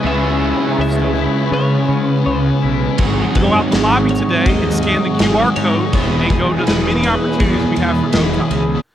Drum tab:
RD |--------|xxxxxxxx|xxxxxxxx|
SD |--------|--o---o-|--o---o-|
BD |--------|oo--o---|oo--o---|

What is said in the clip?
called Loftstoven. You can go out in the lobby today and scan the QR code and go to the many opportunities we have for Go Time,